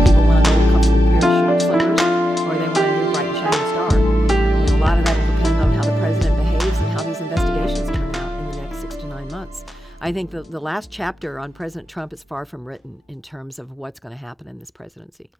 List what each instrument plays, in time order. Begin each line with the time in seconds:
Already playing: tine electric piano F3 G3 A#3 D4 A4, ambient pad A#3 G4 G5 A5, grand piano D4
0.06 808-style bass A1, kick, closed hi-hat
0.44 tine electric piano G3 C#4 E4 F4 A4, clap, closed hi-hat
0.83 closed hi-hat
1.19 tine electric piano F3 C4 D4 E5, ambient pad F4 D5 E5 C6, grand piano F4, closed hi-hat
1.24 tine electric piano A4
1.48 grand piano D4
1.60 closed hi-hat
1.74 grand piano E4
1.80 cross-stick
1.98 grand piano F4, clap, closed hi-hat
2.37 closed hi-hat
2.75 grand piano G4, closed hi-hat
3.14 closed hi-hat
3.45 grand piano G#4
3.52 grand piano A4, clap, closed hi-hat
3.88 808-style bass A1, tine electric piano G3 A3 D4 E4, ambient pad G4 D5 A5, kick, closed hi-hat
3.94 tine electric piano A4
4.29 grand piano G4, closed hi-hat
4.68 808-style bass A1, closed hi-hat
4.87 808-style bass A1, kick, cross-stick
5.06 clap, closed hi-hat
5.45 grand piano E4, closed hi-hat
5.63 808-style bass A2, kick
5.83 grand piano D4, closed hi-hat
6.21 808-style bass A1, kick, closed hi-hat
6.60 clap, closed hi-hat
6.80 808-style bass A2
6.98 closed hi-hat
7.35 808-style bass D1, tine electric piano F3 C4 D4 E5, grand piano F4, ambient pad F4 C6, kick, closed hi-hat
7.41 tine electric piano A4
7.63 grand piano D4
7.75 closed hi-hat
7.88 grand piano E4
7.94 808-style bass D1, kick, cross-stick
8.14 grand piano F4, clap, closed hi-hat
8.53 closed hi-hat
8.71 grand piano E4
8.90 grand piano D4, closed hi-hat
9.30 closed hi-hat
9.68 clap, closed hi-hat
10.04 808-style bass G1, tine electric piano G3 A#3 D4 F4, ambient pad A#3 G4 F5 A5, kick, closed hi-hat
10.09 tine electric piano G#4
10.16 tine electric piano A4
10.44 closed hi-hat
10.83 808-style bass A#1, closed hi-hat
11.02 808-style bass G1, kick
11.22 clap, closed hi-hat
11.60 closed hi-hat
11.79 808-style bass G1, kick
11.98 closed hi-hat
12.18 808-style bass F1
12.37 808-style bass A1, tine electric piano F5, kick, closed hi-hat
12.75 tine electric piano G3 A#3 C#4 E4 A4, clap, closed hi-hat
12.95 tine electric piano A5
13.14 tine electric piano G5, closed hi-hat